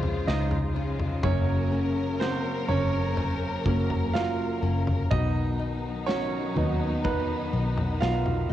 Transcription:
0.00 0.24 C#2 medium
0.00 1.24 C#3 medium
0.00 5.07 C#3 medium
0.00 1.20 F3 medium
0.00 1.20 G#3 medium
0.00 1.34 G#3 medium
0.00 0.24 C4 medium
0.00 0.75 C#4 medium
0.00 1.25 C#4 medium
0.00 0.26 F4 medium
0.00 1.20 F4 medium
0.00 0.30 C5 loud
0.00 1.24 C#5 medium
0.00 floor tom medium
0.27 1.20 C#2 loud
0.27 1.21 D#4 medium
0.27 1.34 F4 medium
0.27 1.27 D#5 medium
0.27 snare loud
0.51 floor tom medium
0.76 1.72 C#4 medium
1.00 floor tom medium
1.22 2.65 F#1 loud
1.22 5.11 F#2 medium
1.22 5.07 F#3 medium
1.22 1.88 F#3 medium
1.22 5.06 A#3 medium
1.22 1.88 A#3 medium
1.22 2.17 C#4 medium
1.22 5.06 A#4 medium
1.22 2.23 C#5 medium
1.22 kick loud
1.22 floor tom loud
1.72 3.16 C#4 medium
2.20 2.66 C4 medium
2.20 4.14 F#4 medium
2.20 2.70 C5 medium
2.20 snare loud
2.68 3.62 F#1 medium
2.68 3.64 A#3 medium
2.68 3.65 C#4 medium
2.68 4.18 C#5 medium
2.68 floor tom medium
3.17 4.61 C#4 medium
3.17 floor tom medium
3.65 4.59 F#1 medium
3.65 4.10 F#3 medium
3.65 5.21 A#3 medium
3.65 4.10 A#3 soft
3.65 4.10 C#4 medium
3.65 kick medium
3.90 floor tom medium
4.13 5.07 F4 medium
4.13 6.07 F#4 medium
4.13 5.14 F5 medium
4.13 snare loud
4.62 5.08 F#1 medium
4.62 5.21 C#4 medium
4.87 floor tom medium
5.11 6.52 B1 loud
5.11 8.53 B2 medium
5.11 8.53 D#3 medium
5.11 8.53 F#3 medium
5.11 8.53 B3 medium
5.11 6.04 D#4 medium
5.11 8.53 D#4 medium
5.11 6.11 D#5 loud
5.11 kick loud
5.11 floor tom loud
5.59 7.04 D#4 medium
6.06 7.01 C#4 medium
6.06 8.00 F#4 medium
6.06 7.07 C#5 loud
6.06 snare loud
6.56 7.49 D#2 medium
6.56 8.53 F#3 medium
6.56 7.52 B3 medium
6.56 7.04 B3 soft
6.56 8.53 D#4 medium
6.56 floor tom medium
7.04 7.98 B3 medium
7.04 8.49 D#4 medium
7.04 8.04 B4 medium
7.04 kick medium
7.04 floor tom medium
7.53 7.98 B1 medium
7.53 8.53 B3 medium
7.77 floor tom medium
8.01 8.47 B1 loud
8.01 8.53 F4 medium
8.01 8.53 F#4 medium
8.01 8.53 F5 medium
8.01 snare loud
8.26 floor tom medium
8.49 8.53 D#4 medium

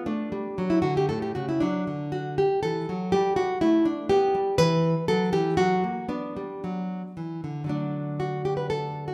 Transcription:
0.06 0.31 A3 medium
0.06 0.69 D4 medium
0.32 0.57 G3 medium
0.58 0.82 F#3 medium
0.70 0.81 E4 medium
0.82 1.08 D3 medium
0.82 0.96 F#4 medium
0.97 1.08 G4 medium
1.09 1.35 A2 medium
1.09 1.22 A4 medium
1.22 1.35 G4 medium
1.35 1.61 C#3 medium
1.35 1.48 F#4 medium
1.49 1.62 E4 medium
1.60 1.87 F#3 medium
1.60 2.11 D4 medium
1.87 2.43 D3 medium
2.12 2.38 F#4 medium
2.38 2.62 G4 medium
2.63 2.88 E3 medium
2.63 3.11 A4 medium
2.89 3.13 F#3 medium
3.12 3.49 G3 medium
3.12 3.36 G4 medium
3.36 3.61 F#4 medium
3.61 3.98 A3 medium
3.61 3.86 E4 medium
3.85 4.09 D4 medium
4.09 4.34 B3 medium
4.09 4.57 G4 loud
4.35 4.58 G3 medium
4.58 4.94 E3 medium
4.58 5.06 B4 loud
5.08 5.32 F#3 medium
5.08 5.32 A4 loud
5.33 5.57 E3 medium
5.33 5.57 G4 loud
5.57 5.82 F#3 medium
5.57 6.07 F#4 loud
5.84 6.08 A#3 medium
6.09 6.34 B3 medium
6.09 7.11 D4 medium
6.37 6.62 G3 medium
6.64 7.02 F#3 medium
7.17 7.41 E3 medium
7.44 7.63 D3 soft
7.64 9.13 D3 soft
7.64 9.14 F#3 soft
7.68 9.14 A3 soft
7.68 8.18 D4 medium
8.20 8.44 F#4 medium
8.45 8.56 G4 medium
8.57 8.69 B4 medium
8.70 9.06 A4 medium
9.08 9.14 F#4 medium

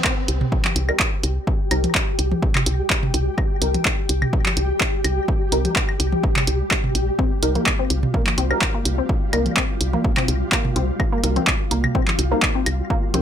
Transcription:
0.00 13.21 G3 medium
0.00 7.21 G4 medium
0.04 kick loud
0.04 clap medium
0.04 high woodblock medium
0.28 0.44 C2 medium
0.28 closed hi-hat medium
0.41 mid tom medium
0.52 kick loud
0.65 clap medium
0.65 high tom medium
0.76 0.91 C2 medium
0.76 closed hi-hat medium
0.89 0.95 G3 medium
0.89 0.95 C4 medium
0.89 0.95 D#4 medium
0.89 0.95 A#4 medium
0.89 high woodblock medium
1.00 kick loud
1.00 clap loud
1.23 1.39 C2 loud
1.23 closed hi-hat medium
1.47 kick loud
1.71 1.87 C2 loud
1.71 1.78 G3 medium
1.71 1.78 C4 medium
1.71 1.78 D#4 medium
1.71 1.78 A#4 medium
1.71 closed hi-hat medium
1.71 high woodblock medium
1.84 closed hi-hat soft
1.84 high tom medium
1.95 kick loud
1.95 clap loud
2.19 2.34 C2 medium
2.19 closed hi-hat medium
2.32 high tom medium
2.42 kick loud
2.55 clap medium
2.55 mid tom medium
2.55 high woodblock medium
2.66 2.82 C2 loud
2.66 closed hi-hat medium
2.90 kick loud
2.90 clap loud
3.03 mid tom medium
3.14 3.29 C2 loud
3.14 closed hi-hat medium
3.38 kick loud
3.38 high woodblock medium
3.62 3.77 C2 medium
3.62 3.69 G3 medium
3.62 3.69 C4 medium
3.62 3.69 D#4 medium
3.62 3.69 A#4 medium
3.62 closed hi-hat loud
3.74 closed hi-hat soft
3.74 high tom medium
3.85 kick loud
3.85 clap medium
4.09 4.25 C2 loud
4.09 closed hi-hat medium
4.22 mid tom medium
4.22 high woodblock medium
4.33 kick loud
4.46 clap medium
4.46 high tom medium
4.57 4.72 C2 medium
4.57 closed hi-hat medium
4.81 kick loud
4.81 clap medium
5.04 5.20 C2 loud
5.04 closed hi-hat medium
5.04 high woodblock medium
5.28 kick loud
5.52 5.68 C2 loud
5.52 5.59 G3 medium
5.52 5.59 C4 medium
5.52 5.59 D#4 medium
5.52 5.59 A#4 medium
5.52 closed hi-hat medium
5.65 closed hi-hat soft
5.65 high tom medium
5.76 kick loud
5.76 clap medium
5.89 high woodblock medium
6.00 6.15 C2 loud
6.00 closed hi-hat loud
6.12 high tom medium
6.24 kick loud
6.36 clap medium
6.36 mid tom medium
6.47 6.63 C2 medium
6.47 closed hi-hat medium
6.71 kick loud
6.71 clap medium
6.71 high woodblock medium
6.84 mid tom medium
6.95 7.10 A#1 medium
6.95 closed hi-hat medium
7.19 7.24 C4 medium
7.19 13.21 F4 medium
7.19 kick loud
7.43 7.58 C2 medium
7.43 7.50 G3 medium
7.43 7.50 C4 medium
7.43 7.50 D#4 medium
7.43 7.50 A#4 medium
7.43 closed hi-hat medium
7.55 7.62 A#3 medium
7.55 closed hi-hat soft
7.55 high tom medium
7.66 kick loud
7.66 clap medium
7.66 high woodblock medium
7.79 7.83 C4 medium
7.90 8.06 C2 medium
7.90 closed hi-hat medium
8.03 mid tom medium
8.14 8.21 A#3 medium
8.14 kick loud
8.27 clap medium
8.27 high tom medium
8.38 8.53 C2 medium
8.38 8.43 C4 medium
8.38 closed hi-hat medium
8.51 8.57 G3 medium
8.51 8.57 C4 medium
8.51 8.57 D#4 medium
8.51 8.57 A#4 loud
8.51 high woodblock medium
8.62 kick loud
8.62 clap medium
8.74 8.81 A#3 medium
8.85 9.01 C2 loud
8.85 closed hi-hat medium
8.98 9.02 C4 medium
9.09 kick loud
9.33 9.49 C2 loud
9.33 9.40 G3 medium
9.33 9.40 A#3 medium
9.33 9.40 C4 medium
9.33 9.40 D#4 medium
9.33 9.40 A#4 medium
9.33 closed hi-hat medium
9.33 high woodblock medium
9.46 closed hi-hat soft
9.46 high tom medium
9.57 9.62 C4 medium
9.57 kick loud
9.57 clap medium
9.81 9.96 C2 medium
9.81 closed hi-hat medium
9.93 10.00 A#3 medium
9.93 high tom medium
10.04 kick loud
10.17 10.21 C4 medium
10.17 clap medium
10.17 mid tom medium
10.17 high woodblock medium
10.28 10.44 C2 medium
10.28 closed hi-hat medium
10.52 10.59 A#3 medium
10.52 kick loud
10.52 clap medium
10.65 mid tom medium
10.76 10.91 C2 loud
10.76 10.81 C4 medium
10.76 closed hi-hat medium
11.00 kick loud
11.00 high woodblock medium
11.12 11.19 A#3 medium
11.23 11.39 C2 loud
11.23 11.31 G3 medium
11.23 11.31 C4 medium
11.23 11.31 D#4 medium
11.23 11.31 A#4 medium
11.23 closed hi-hat medium
11.36 11.40 C4 medium
11.36 closed hi-hat soft
11.36 high tom medium
11.47 kick loud
11.47 clap medium
11.71 11.87 C2 loud
11.71 11.78 A#3 medium
11.71 closed hi-hat medium
11.84 mid tom medium
11.84 high woodblock medium
11.95 12.00 C4 medium
11.95 kick loud
12.08 clap medium
12.08 high tom soft
12.19 12.34 C2 loud
12.19 closed hi-hat medium
12.31 12.38 G3 medium
12.31 12.38 A#3 medium
12.31 12.38 C4 medium
12.31 12.38 D#4 medium
12.31 12.38 A#4 medium
12.43 kick loud
12.43 clap medium
12.55 12.59 C4 medium
12.66 12.82 C2 loud
12.66 closed hi-hat medium
12.66 high woodblock medium
12.90 12.97 A#3 medium
12.90 kick loud
13.14 13.21 C2 loud
13.14 13.21 G3 medium
13.14 13.19 C4 medium
13.14 13.21 C4 medium
13.14 13.21 D#4 medium
13.14 13.21 A#4 medium
13.14 closed hi-hat medium
13.14 high tom medium

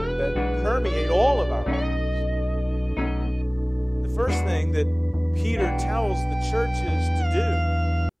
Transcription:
0.00 0.33 E1 medium
0.00 1.63 D4 medium
0.00 1.64 F#4 medium
0.00 1.64 G#4 medium
0.00 0.85 B4 medium
0.35 1.62 B1 medium
0.35 0.63 E3 medium
0.35 0.63 G#3 medium
0.35 0.63 D4 medium
0.35 0.62 F#4 medium
0.86 1.72 D5 medium
1.66 2.93 B1 medium
1.66 1.93 B2 medium
1.66 1.93 A3 medium
1.66 1.93 C#4 medium
1.66 4.26 C#4 medium
1.66 4.25 D#4 medium
1.66 1.94 D#4 medium
1.66 4.25 A4 medium
1.74 3.40 D#5 medium
2.97 4.24 B1 loud
2.97 3.24 B2 medium
2.97 3.24 A3 medium
2.97 3.24 C#4 medium
2.97 3.23 D#4 medium
4.27 5.10 E2 medium
4.27 4.54 E3 medium
4.27 8.09 F#3 medium
4.27 4.54 G#3 medium
4.27 4.55 D4 medium
4.27 8.09 D4 medium
4.27 4.55 F#4 medium
4.27 8.09 B4 medium
5.14 5.54 E2 medium
5.57 6.84 B1 medium
5.57 5.86 D4 medium
5.57 5.85 F#4 medium
5.57 7.26 G5 loud
5.61 5.86 E3 medium
5.61 5.86 G#3 medium
6.88 8.09 E2 loud
7.26 8.09 F5 loud

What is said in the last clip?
and that permeate all of our lives. And the first thing that Peter tells the churches to do,